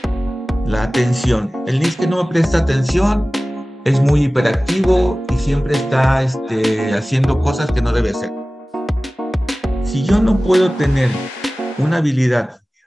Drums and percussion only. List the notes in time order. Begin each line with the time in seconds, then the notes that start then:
0.04 kick
0.49 kick
0.94 cross-stick, snare
1.24 kick
1.84 cross-stick, snare
2.44 kick
2.89 kick
3.34 cross-stick, snare
4.09 kick
4.54 kick
4.68 cross-stick, snare
4.84 kick
5.29 kick
5.74 cross-stick, snare
6.04 kick
6.64 cross-stick, snare
7.24 kick
7.69 kick
8.89 kick
9.04 snare
9.34 kick
9.49 cross-stick, snare
9.64 kick
10.09 kick
10.54 cross-stick, snare
10.84 kick
11.44 cross-stick, snare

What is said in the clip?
La atención. El niño que no me presta atención es muy hiperactivo y siempre está este, haciendo cosas que no debe hacer. Si yo no puedo tener una habilidad